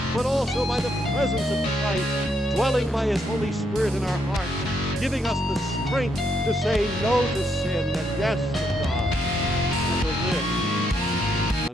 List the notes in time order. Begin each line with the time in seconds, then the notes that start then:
Already playing: F1 F2 C3 F3
0.18 F1, open hi-hat
0.48 F1 G#5
0.77 G#1, snare, open hi-hat
1.05 C2 F5
1.37 D#2 D#5, open hi-hat
1.64 C#2 C#3 G#3 C#4 C#5
1.96 C#2 C#3 G#3 C#4, open hi-hat
2.26 C#2
2.56 C#2, open hi-hat
2.86 C#2
3.16 D#2, snare, open hi-hat
3.46 G#2
3.76 C#2, open hi-hat
4.06 C#2, snare
4.35 F#1 F#2 C#3 F#3, kick, open hi-hat
4.65 F#1 F#2 C#3 F#3
4.95 F#1, open hi-hat
5.25 F#1 A#5
5.55 A#1, snare, open hi-hat
5.85 C#2 F#5
6.14 F#1, open hi-hat
6.18 F5
6.45 F#1
6.62 D#5
6.73 F#1 F#2 C#3 F#3 C#5, kick, open hi-hat
7.04 F#1 F#2 C#3 F#3
7.34 F#1, open hi-hat
7.64 F#1
7.94 A#1, snare, open hi-hat
8.24 C#2
8.54 F#1 D#5, snare
8.70 high tom
8.83 F#1 F5, mid tom
8.99 floor tom
9.12 F1 F2 C3 F3, kick, open hi-hat
9.44 F1
9.71 F1 F2 C3 F3 A#5, open hi-hat
10.01 F1 F2 C3 F3 G#5, kick
10.31 A#1 A#2 F3 A#3 C#6, snare, open hi-hat
10.62 G#2
10.90 F2 A#2 F3 A#3 A#5, kick, open hi-hat
11.06 snare
11.19 G#1 A#2 F3 A#3
11.48 D#2 D#3 A#3 D#4 G#5, kick, open hi-hat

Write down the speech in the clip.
but also by the presence of Christ dwelling by his Holy Spirit in our hearts, giving us the strength to say no to sin and yes to God, and to live a